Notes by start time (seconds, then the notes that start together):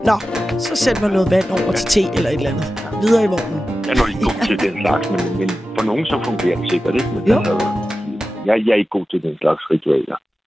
0.06 muted nylon-string guitar stroke, cajon bass, cajon slap
0.21 F3 A#3 D4 F4, clap
0.26 F3 A#3 D4 F4
0.31 F3 A#3 D4 F4
0.35 A#2 F3 A#3 D4 F4, cajon slap, clap
0.51 A#3 D4 F4, cajon bass
0.66 clap
0.80 A#2 F3 A#3 D4 F4
0.96 muted nylon-string guitar stroke, cajon bass, cajon slap, clap
1.12 A#3 D4 F4
1.26 muted nylon-string guitar stroke, cajon bass
1.41 F3 A#3 D4 F4, clap
1.47 F3 A#3 D4 F4
1.52 F3 A#3 D4 F4
1.56 A#2 F3 A#3 D4 F4, cajon slap, clap
1.71 A#3 D4 F4, cajon bass
1.86 cajon slap, clap
2.02 A#2 F3 A#3 D4 F4
2.17 muted nylon-string guitar stroke, cajon bass, clap
2.27 cajon bass
2.32 A#3 D4 F4
2.37 cajon bass
2.46 G#2 D#3 G#3 C4 D#4 G#4, cajon bass
2.62 G#3 C4 D#4 G#4, cajon slap, clap
2.76 D#4, muted nylon-string guitar stroke, cajon slap, clap
2.91 G#3 C4 D#4 G#4, cajon bass
3.07 G#2 D#3 G#3 C4 D#4 G#4, clap
3.17 G4
3.22 G#3 C4 D#4 G#4
3.26 F4
3.36 B2 D#4, muted nylon-string guitar stroke, cajon slap, clap
3.52 G#2 G#3 C4 D4 D#4 G#4
3.67 G2 C3 G3 C4 D4 G4, cajon bass, cajon slap
3.83 G3 C4 D4 G4, clap
3.98 muted nylon-string guitar stroke, cajon slap, clap
4.13 G3 C4 D4 G4, cajon bass
4.28 G2 C3 G3 C4 D4 G4, clap
4.43 G3 C4 D4 G4
4.58 G2, muted nylon-string guitar stroke, cajon slap, clap
4.73 G#2 G3 C4 D4 G4
4.88 A#2 D3 A#3 D4 E4 F4, cajon bass, cajon slap
5.04 cajon slap, clap
5.13 F4
5.19 D3 A#3 D4 F4 G4, cajon slap, clap
5.26 A4
5.33 A#3 D4 F4, cajon bass
5.41 A#4
5.48 A4, muted nylon-string guitar stroke, clap
5.64 A#3 D4 F4
5.79 cajon slap, clap
5.96 A#3 D4
6.09 A#2 D3 A#3 D4 F4 G4, cajon bass, cajon slap
6.24 cajon slap, clap
6.39 D3 A#3 D4 F4, cajon slap, clap
6.54 A#3 D4 F4, cajon bass
6.69 F4, muted nylon-string guitar stroke, clap
6.84 A#3 D4 F4, cajon slap
6.92 G4, cajon bass
6.99 F4, clap
7.06 cajon bass
7.15 A#3, cajon bass
7.29 G#2 D#3 G#3 C4 D#4 G4 G#4, cajon bass
7.45 clap
7.51 G#4
7.60 G#3 C4 D#4 G#4 B4, cajon slap, clap
7.67 C5
7.75 G#3 C4 D#4 G#4, cajon bass
7.83 D5
7.89 C5, muted nylon-string guitar stroke, cajon slap, clap
8.20 G#3 C4 D#4 G#4, cajon bass, cajon slap, clap
8.35 G#3 C4 D#4 G#4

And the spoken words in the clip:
Nå, så sætter man noget vand over Ja. til te eller et eller andet. Ja. Videre i vognen. Jeg er nok ikke god til den slags, men, men for nogen så fungerer det sikkert, ikke? Men Jo. altså, jeg, jeg er ikke god til den slags ritualer.